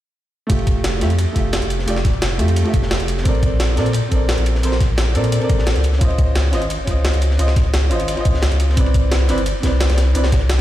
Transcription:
0.47 F1 A3 F4, kick, closed hi-hat, ride
0.51 G4 E5
0.59 ride
0.67 kick, closed hi-hat, ride
0.76 F1
0.84 snare, closed hi-hat, ride
1.00 F2 A3 F4 G4 E5, snare, closed hi-hat, ride
1.10 closed hi-hat
1.18 closed hi-hat, ride
1.33 F1 A3 F4, kick, closed hi-hat, ride
1.37 G4 E5
1.53 snare, closed hi-hat, ride
1.62 F1, closed hi-hat
1.70 closed hi-hat, ride
1.79 snare
1.86 F1 A3 F4 G4 D5, closed hi-hat, ride
1.97 snare
2.05 kick, snare, closed hi-hat, ride
2.14 F1
2.22 snare, closed hi-hat, ride
2.38 F2 A3 F4 G4 E5, closed hi-hat, ride
2.48 closed hi-hat, ride
2.56 closed hi-hat, ride
2.62 A3 F4, ride
2.67 G4 E5
2.74 F1, kick, closed hi-hat, ride
2.82 snare
2.91 snare, closed hi-hat, ride
3.00 F1, closed hi-hat
3.08 closed hi-hat, ride
3.18 snare
3.22 A#1 C4 A4, kick, closed hi-hat, ride
3.26 A#4 D5
3.35 ride
3.43 kick, closed hi-hat, ride
3.51 A#1
3.60 snare, closed hi-hat, ride
3.76 A#2 C4 A4 A#4 D5, snare, closed hi-hat, ride
3.86 closed hi-hat
3.93 closed hi-hat, ride
4.09 A#1 C4 A4, kick, closed hi-hat, ride
4.13 A#4 D5
4.29 snare, closed hi-hat, ride
4.38 A#1, closed hi-hat
4.46 closed hi-hat, ride
4.55 snare
4.62 A#1 C4 A4 A#4 C5, closed hi-hat, ride
4.72 snare
4.81 kick, snare, closed hi-hat, ride
4.89 A#1
4.98 snare, closed hi-hat, ride
5.14 A#2 C4 A4 A#4 D5, closed hi-hat, ride
5.24 closed hi-hat, ride
5.32 closed hi-hat, ride
5.38 C4 A4, ride
5.42 A#4 D5
5.50 A#1, kick, closed hi-hat, ride
5.58 snare
5.67 snare, closed hi-hat, ride
5.75 C#2, closed hi-hat
5.84 closed hi-hat, ride
5.93 snare
5.98 C#2 C#4 F4, kick, closed hi-hat, ride
6.02 C5 D#5
6.10 ride
6.18 kick, closed hi-hat, ride
6.27 C#2
6.35 snare, closed hi-hat, ride
6.51 G#1 C#4 F4 C5 D#5, snare, closed hi-hat, ride
6.62 closed hi-hat
6.70 closed hi-hat, ride
6.84 C#2 C#4 F4, kick, closed hi-hat, ride
6.88 C5 D#5
7.05 snare, closed hi-hat, ride
7.14 C#2, closed hi-hat
7.22 closed hi-hat, ride
7.31 snare
7.38 C#2 C#4 F4 C5 D#5, closed hi-hat, ride
7.48 snare
7.56 kick, snare, closed hi-hat, ride
7.65 C#2
7.74 snare, closed hi-hat, ride
7.89 G#1 C#4 F4 C5 D#5, closed hi-hat, ride
8.00 closed hi-hat, ride
8.08 closed hi-hat, ride
8.14 C#4 F4, ride
8.18 C5 D#5
8.25 C#2, kick, closed hi-hat, ride
8.34 snare
8.42 snare, closed hi-hat, ride
8.52 C#2, closed hi-hat
8.60 closed hi-hat, ride
8.69 snare
8.74 C2 C4 E4, kick, closed hi-hat, ride
8.78 B4 D5
8.86 ride
8.94 kick, closed hi-hat, ride
9.03 C2
9.12 snare, closed hi-hat, ride
9.27 G1 C4 E4 B4 D5, snare, closed hi-hat, ride
9.38 closed hi-hat
9.46 closed hi-hat, ride
9.60 C2 C4 E4, kick, snare, closed hi-hat, ride
9.64 B4 D5
9.80 snare, closed hi-hat, ride
9.89 C2, snare, closed hi-hat, ride
9.97 snare, closed hi-hat, ride
10.13 C2 C4 E4 B4 D5, closed hi-hat, ride
10.24 snare, ride
10.32 kick, snare, closed hi-hat, ride
10.41 C2
10.50 snare, closed hi-hat, ride

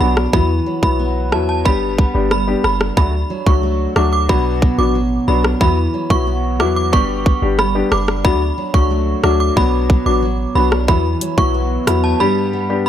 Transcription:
Already playing: B2 F#3 B3
0.00 B1 F#3 B3 D4 F#4 B5
0.17 cross-stick
0.33 E2 E3 F#3 B3 E4 F#4 B5, kick
0.66 F#3
0.83 B1 F#3 B3 E4 F#4 B5, kick
0.99 B3
1.32 E2 F#3 B3 E4 F#4 A5, cross-stick
1.49 A5
1.65 G1 G3 B3 D4 G4 B5, kick
1.98 B3, kick
2.14 G1 G3 B3 D4 G4
2.31 G3 B5, cross-stick
2.47 G3 B3 D4 G4
2.64 F#1 D4 B5, cross-stick
2.81 cross-stick
2.97 D2 F#3 A3 D4 F#4 B5, kick
3.30 F#3
3.46 C#2 F#3 A3 D4 F#4 C#6, kick
3.63 A3
3.96 D2 F#3 A3 D4 F#4 D6, cross-stick
4.13 D6
4.29 B1 B2 F#3 B3 D4 F#4 B5, kick
4.62 B3, kick
4.78 A1 F#3 B3 D4 F#4 D6
4.95 F#3
5.28 B1 F#3 B3 D4 F#4 B5
5.45 cross-stick
5.61 E2 E3 F#3 B3 E4 F#4 B5, kick
5.94 F#3
6.10 B1 F#3 B3 E4 F#4 C#6, kick
6.27 B3
6.59 E2 F#3 B3 E4 F#4 D6, cross-stick
6.76 D6
6.92 G1 G3 B3 D4 G4 C#6, kick
7.26 B3, kick
7.42 G1 G3 B3 D4 G4
7.59 G3 B5, cross-stick
7.75 G3 B3 D4 G4
7.92 F#1 D4 D6, cross-stick
8.08 cross-stick
8.24 D2 F#3 A3 D4 F#4 B5, kick
8.58 F#3
8.74 C#2 F#3 A3 D4 F#4 C#6, kick
8.91 A3
9.23 D2 F#3 A3 D4 F#4 D6, cross-stick
9.40 D6
9.56 B1 B2 F#3 B3 D4 F#4 B5, kick
9.90 B3, kick
10.06 A1 F#3 B3 D4 F#4 D6
10.22 F#3
10.55 B1 F#3 B3 D4 F#4 B5
10.72 cross-stick
10.88 E2 E3 F#3 B3 E4 F#4 B5, kick
11.21 F#3, closed hi-hat
11.38 B1 F#3 B3 E4 F#4 C#6, kick
11.54 B3
11.87 E2 F#3 B3 E4 F#4 B5, cross-stick, closed hi-hat
12.04 A5
12.20 G2 G3 B3 D4 G4 B5
12.53 B3
12.69 G3 B3 D4 G4

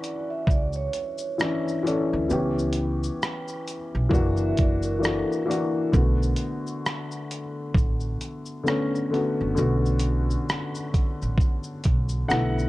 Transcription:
Already playing: E3 C#4 D4 F#4
0.02 D5, closed hi-hat, shaker
0.30 E5
0.47 C#2 D5, kick, shaker
0.73 C#5, shaker
0.93 closed hi-hat, shaker
1.18 shaker
1.38 E3 C#4 D4 E4, cross-stick, shaker
1.68 shaker
1.83 E3 C#4 D4, closed hi-hat, shaker
1.87 A4
2.13 D2
2.29 C#2 E3 B3 C#4, shaker
2.33 G4
2.59 shaker
2.73 closed hi-hat, shaker
3.03 shaker
3.22 cross-stick, shaker
3.48 shaker
3.68 closed hi-hat, shaker
3.95 B1
4.09 F#1 E3 A#3 D4 F#4, kick
4.14 shaker
4.37 E5, shaker
4.57 F#1 D5, kick, closed hi-hat, shaker
4.83 A#4, shaker
4.99 E3 A#3 D4
5.03 F#4 A4, cross-stick, shaker
5.30 A#4, shaker
5.46 E3 A#3 D4
5.50 F#4, closed hi-hat, shaker
5.92 B1 D3 A3 B3 F#4, kick, shaker
6.23 shaker
6.36 closed hi-hat, shaker
6.67 shaker
6.86 cross-stick, shaker
7.11 shaker
7.31 closed hi-hat, shaker
7.74 A1, kick, shaker
8.00 shaker
8.21 closed hi-hat, shaker
8.45 shaker
8.63 D3 A3 B3 C#4, shaker
8.68 cross-stick
8.95 shaker
9.10 D3 A3 B3 F#4, closed hi-hat, shaker
9.40 F#1
9.55 B1 D3 A3 B3, shaker
9.59 F#4
9.86 shaker
9.99 closed hi-hat, shaker
10.30 shaker
10.49 cross-stick, shaker
10.75 shaker
10.94 kick, closed hi-hat, shaker
11.22 A1, shaker
11.38 kick, shaker
11.64 shaker
11.84 B1, kick, closed hi-hat, shaker
12.09 shaker
12.28 B1 D3 A3 B3 E4 A4 F#5, cross-stick, shaker
12.59 shaker

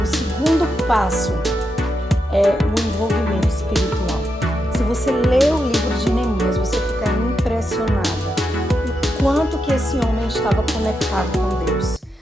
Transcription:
Already playing: D2 B2 F#3 B3 D4 F#4 B4 D5 F#5 D6
0.13 B3, snare, closed hi-hat
0.30 closed hi-hat
0.46 C#2 D4 F#4 A4, snare, closed hi-hat
0.62 F#3 B3 D4 F#4
0.79 B1 F#3 B4, kick, closed hi-hat
0.96 closed hi-hat
1.12 F#3 B3 D4 E4 B4, closed hi-hat
1.28 A1
1.45 B3 A4, snare, closed hi-hat
1.61 closed hi-hat
1.78 B1 F#3 B3 D4 F#4, closed hi-hat
2.11 D2 A4 E5, kick, closed hi-hat
2.44 E3 D4 E4 G#4, closed hi-hat
2.60 E2 E3 A3 D4 E4, kick
2.77 A3, snare, closed hi-hat
2.93 closed hi-hat
3.10 D2 D4 F#4 G#4, closed hi-hat
3.26 E3 A3 D4 E4
3.43 C#2 E3, kick, closed hi-hat
3.59 closed hi-hat
3.75 E3 A3 D4 E4 A4, kick, snare, closed hi-hat
3.92 B1, cross-stick
4.09 A3, snare, closed hi-hat
4.25 closed hi-hat
4.42 C#2 E3 A3 D4 F#4, closed hi-hat
4.75 B1 B2 B4 F#5, kick, closed hi-hat
5.07 F#3 D4 F#4 A4, closed hi-hat
5.24 D2 F#3 B3 D4 F#4, kick
5.41 B3, snare, closed hi-hat
5.57 closed hi-hat
5.74 C#2 D4 F#4 G#4, snare, closed hi-hat
5.90 F#3 B3 D4 F#4
6.07 B1 F#3 F#4, kick, closed hi-hat
6.23 closed hi-hat
6.39 F#3 B3 D4 F#4 A4, closed hi-hat
6.56 A1
6.72 B3 B4, snare, closed hi-hat
6.89 closed hi-hat
7.05 B1 F#3 B3 D4 F#4, closed hi-hat
7.38 E2 E3 G#5 E6, kick, closed hi-hat
7.71 B3 E4 F#4 A4, closed hi-hat
7.88 F#2 G#3 B3 E4 F#4, kick
8.04 E4, snare, closed hi-hat
8.21 closed hi-hat
8.37 E2 E4 F#4 G#4, snare, closed hi-hat
8.54 G#3 B3 E4 F#4
8.70 D2 B3 B4, kick, closed hi-hat
8.87 closed hi-hat
9.03 G#3 B3 E4 F#4 G#4, kick, snare, closed hi-hat
9.20 C#2, kick
9.36 E4 G#4, closed hi-hat
9.53 closed hi-hat
9.69 D2 G#3 B3 E4 G#4, closed hi-hat
10.02 B1 B2 D5 D6, kick, closed hi-hat
10.35 F#3 D4 F#4 A4, closed hi-hat
10.51 D2 F#3 B3 D4 F#4, kick
10.68 B3, snare, closed hi-hat
10.85 closed hi-hat
11.01 C#2 D4 F#4 G#4, snare, closed hi-hat
11.17 F#3 B3 D4 G#4
11.34 B1 F#3 F#4, kick, closed hi-hat
11.51 closed hi-hat
11.67 F#3 B3 D4 F#4 A4, closed hi-hat
11.83 A1

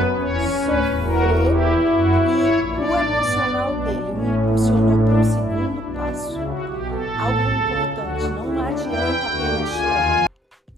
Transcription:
0.18 E1 E2 C#4 C#5
0.61 D1 D2 B4
0.82 E1 E2
1.03 F#4 A#4
1.46 E4 G4
1.90 F#1 F#2 F#4
2.33 G1 G2 C#5
2.55 A#1 A#2
2.76 B1 B2 D4 D5
2.98 A1 A2
3.20 G1 G2 B3
3.42 F#1 F#2
3.63 B1 B2 D4
4.07 A1 A2 C#4
4.51 B3
4.73 C#4
4.95 D4
5.38 G1 G2 E4
5.81 B1 B2 D4
6.25 C#2 C#3 E4
6.47 F#4
6.68 B1 B2 G4
6.90 A4
7.11 A1 A2
7.33 B1 B2
7.55 C#2 C#3
7.98 D2 D3 F#4
8.41 C#2 C#3 E4
8.63 D4
8.85 E2 E3 E4 G5
9.28 D2 D3 F#4
9.49 G4
9.70 C#2 C#3 F4 G#5
9.91 D#2 D#3
10.14 F2 F3

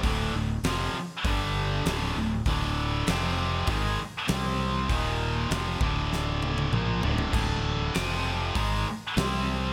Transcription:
0.03 D1 D2 A2 D3, kick, open hi-hat
0.34 D1 D2 A2
0.63 F1 F2 C3 F3, snare, open hi-hat
0.94 muted fingered electric bass stroke, muted distorted electric guitar stroke
1.25 G1 G2 D3 G3, kick, open hi-hat
1.86 D1 D2 A2 D3, snare, open hi-hat
2.17 D1 D2 A2
2.46 D1 D2 A2 D3, kick, open hi-hat
3.07 F1 F2 C3 F3, snare, open hi-hat
3.67 G#1 G#2 D#3 G#3, kick, open hi-hat
4.28 C2 C3 G3 C4, snare, open hi-hat
4.89 D#1 D#2 A#2 D#3, kick, open hi-hat
5.50 F1 F2 C3 F3, snare, open hi-hat
5.80 D1 D2 A2 D3, kick
6.13 snare
6.43 high tom
6.58 high tom
6.72 A#1 A#2 F3 A#3, mid tom
7.02 D1 D2 A2 D3, floor tom
7.18 floor tom
7.32 D1 D2 A2 D3, kick, crash
7.94 F1 F2 C3 F3, snare, open hi-hat
8.55 G#1 G#2 D#3 G#3, kick, open hi-hat
9.17 C2 C3 G3 C4, snare, open hi-hat

